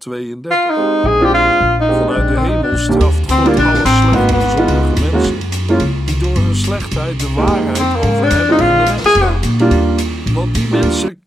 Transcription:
0.51 F4
0.70 D#4
0.77 G#3 C4 D#4 G4
1.04 A#1 G#4
1.20 G#3 C4 D4 F4
1.24 G4
1.34 F4
1.61 A#1
1.81 D#4
1.89 G#3 C4 D#4 G4
2.09 D4
2.16 A#1
2.37 C4
2.48 D#4
2.63 D4
2.72 A#1
2.89 D#2 G3 A#3 D4 G4
3.00 D#2, ride
3.29 D2 C4, hi-hat pedal, ride
3.44 G3 A#3 D4 F4, ride
3.57 A#1 D4, ride
3.74 snare
3.85 A1 C4, hi-hat pedal, ride
4.02 ride
4.12 G#1 A#3 B3 D#4 F#4, ride
4.29 B3, kick, ride
4.40 hi-hat pedal
4.57 G#3 B3 D#4 F4, ride
4.68 C#2, ride
4.97 D#2, hi-hat pedal, ride
5.13 G#3 A#3 C#4 F#4
5.24 F#2, ride
5.41 ride
5.52 hi-hat pedal, ride
5.68 G#3 A#3 C#4 F4, ride
5.80 C#2, ride
6.08 hi-hat pedal, ride
6.24 ride
6.36 G1, ride
6.64 hi-hat pedal, ride
6.80 muted upright bass stroke, ride
6.91 C2, ride
7.19 hi-hat pedal, ride
7.37 G#3 A#3 D#4 G4
7.47 F2, ride
7.75 hi-hat pedal, ride
7.79 C4
7.95 A#3
8.03 G#2, ride
8.23 D4
8.31 F2, hi-hat pedal, ride
8.49 G#3 C4 D4 D#4 F4
8.59 A#1 F4, ride
8.86 hi-hat pedal, ride
8.97 snare
9.04 G#4, muted upright bass stroke, snare, ride
9.15 F1, ride
9.43 A#2, hi-hat pedal, ride
9.59 G3 A#3 D4 F4, ride
9.70 D#2, ride
9.98 hi-hat pedal, ride
10.26 A#1, ride
10.55 A#2, hi-hat pedal, ride
10.71 G3 A#3 D4 F4
10.82 D#2, ride

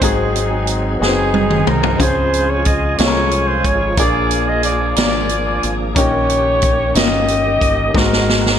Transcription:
Already playing: G#4
0.01 G#1 G#2 F#3 C4 D#4 F#4 G#4, kick, closed hi-hat
0.36 closed hi-hat
0.67 closed hi-hat
0.99 F#1 B3 C4 D#4 F#4 G#4, snare
1.06 C4
1.34 high tom
1.50 mid tom
1.67 C2 A#4, mid tom
1.83 floor tom
1.98 C#2 C#3 F3 G#3 C4 C#4 F4 G#4 C5, kick, closed hi-hat
2.02 F4
2.34 closed hi-hat
2.49 C#5
2.65 D#5, kick, closed hi-hat
2.98 C2 G#3 C#4 F4 G#4 A4 C#5, snare, closed hi-hat
3.07 A#4
3.31 closed hi-hat
3.47 C5
3.64 G#1 C#5, kick, closed hi-hat
3.97 A#1 A#2 A#3 D4 F4 G#4 D5, kick, closed hi-hat
4.31 closed hi-hat
4.48 D#5
4.63 D5, closed hi-hat
4.96 G#1 A#3 D4 F4 G#4 A#4 D5, snare, closed hi-hat
5.29 closed hi-hat
5.63 G#1, closed hi-hat
5.95 A#1 A#2 D#3 A#3 C#4 D#4 G4 C#5, kick, closed hi-hat
6.30 closed hi-hat
6.62 kick, closed hi-hat
6.94 G1 A#3 C#4 D#4 F4 G4 D#5, snare, closed hi-hat
7.28 closed hi-hat
7.61 G1, kick, closed hi-hat
7.94 G#1 G#2 G#3 C4 D#4 F#4 A#4, kick, snare
8.13 snare
8.29 snare
8.46 snare

